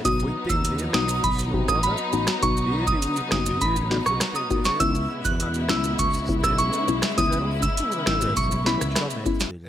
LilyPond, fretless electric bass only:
\new Staff \with { instrumentName = "Fretless electric bass" } { \clef bass \time 4/4 \key cis \minor \tempo 4 = 101 b,,8 r16 dis,8. b,,8 b,,8. a,,8 r16 a,,16 r16 | b,,4 r8 fis,,8 a,,8. b,,16 r4 | cis,8 r16 e,8. cis,8 cis,8. b,,8 r16 b,,16 r16 | cis,4 r8 gis,,8 b,,8. cis,16 r4 | }